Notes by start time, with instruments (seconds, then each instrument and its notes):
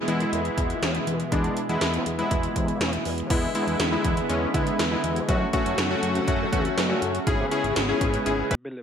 Already playing: analog synth pad B2 E3 G#3 E4
0.08 analog synth bass E2, synth keys G#3 B3 E4, closed hi-hat
0.20 closed hi-hat
0.33 analog synth bass E2, closed hi-hat
0.45 closed hi-hat
0.58 analog synth bass E2, kick, closed hi-hat
0.70 closed hi-hat
0.82 analog synth bass E2, snare, closed hi-hat
0.95 closed hi-hat
1.07 analog synth bass E2, closed hi-hat
1.20 closed hi-hat
1.32 analog synth bass E2, synth keys G#3 B3 D4, kick, closed hi-hat
1.44 closed hi-hat
1.57 closed hi-hat
1.69 analog synth bass E2, synth keys G#3 B3 E4, closed hi-hat
1.81 analog synth bass E2, snare, closed hi-hat
1.94 closed hi-hat
2.06 analog synth bass E2, closed hi-hat
2.19 synth keys G#3 B3 E4, closed hi-hat
2.31 analog synth bass E2, kick, closed hi-hat
2.43 closed hi-hat
2.56 analog synth bass E2, kick, closed hi-hat
2.68 closed hi-hat
2.81 analog synth bass E2, snare, closed hi-hat
2.93 closed hi-hat
3.05 analog synth bass E2, open hi-hat
3.18 closed hi-hat
3.30 analog synth bass E2, analog synth pad D3 G#3 B3 E4, synth keys G#3 B3 E4, kick, closed hi-hat, crash
3.55 synth keys G#3 B3 E4, closed hi-hat
3.67 analog synth bass E2, closed hi-hat
3.80 analog synth bass E2, snare, closed hi-hat
3.92 synth keys G#3 B3 E4
4.04 analog synth bass E2, kick, closed hi-hat
4.17 closed hi-hat
4.29 analog synth bass E2, synth keys G#3 B3 C#4, closed hi-hat
4.54 analog synth bass D2, synth keys G#3 B3 E4, kick, closed hi-hat
4.67 closed hi-hat
4.79 analog synth bass E2, snare, closed hi-hat
4.91 synth keys G#3 B3 E4
5.04 analog synth bass E2, closed hi-hat
5.16 closed hi-hat
5.29 analog synth bass F#2, analog synth pad C#3 F#3 A3 F#4, synth keys A3 C#4 F#4, kick, closed hi-hat
5.53 synth keys A3 C#4 F#4, kick, closed hi-hat
5.66 analog synth bass F#2, closed hi-hat
5.78 analog synth bass F#2, snare, closed hi-hat
5.91 synth keys A3 C#4 F#4
6.03 analog synth bass F#2, closed hi-hat
6.15 closed hi-hat
6.28 analog synth bass F#2, synth keys A3 C#4 F#4, kick, closed hi-hat
6.52 analog synth bass E2, synth keys A3 C#4 F#4, kick, closed hi-hat
6.65 closed hi-hat
6.77 analog synth bass F#2, snare, closed hi-hat
6.89 synth keys A3 C#4 F#4
7.02 analog synth bass F#2, closed hi-hat
7.15 closed hi-hat
7.27 analog synth bass G#1, analog synth pad G#3 B3 E4, synth keys C#4 E4 G#4, kick, closed hi-hat
7.51 synth keys C#4 E4 G#4, closed hi-hat
7.64 analog synth bass G#1, closed hi-hat
7.76 analog synth bass G#1, snare, closed hi-hat
7.89 synth keys C#4 E4 G#4
8.01 analog synth bass G#1, kick, closed hi-hat
8.14 closed hi-hat
8.26 analog synth bass G#1, synth keys C#4 E4 G#4, closed hi-hat
8.51 analog synth bass F#1, synth keys C#4 E4 B4, kick, closed hi-hat